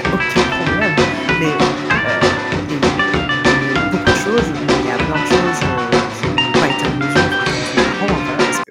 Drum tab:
CC |----------------|----------------|----------------|----------------|
HH |----p-------p---|----p-------p---|----p-------p---|----p-------p---|
SD |o-o-o-ooo-o-o-oo|o-o-o-ooo-o-o-oo|o-o-o-ooo-o-o-oo|o-o-o-ooo-o-o-oo|
BD |o---o---o---o---|o---o---o---o---|o---o---o---o---|o---o---o---o---|

CC |----------------|----------------|x---------------|
HH |----p-------p---|----p-------p---|----p-------p---|
SD |o-o-o-ooo-o-o-oo|o-o-o-ooo-o-o-oo|ooo-o-o-ooo-o-o-|
BD |o---o---o---o---|o---o---o---o---|o-------o-------|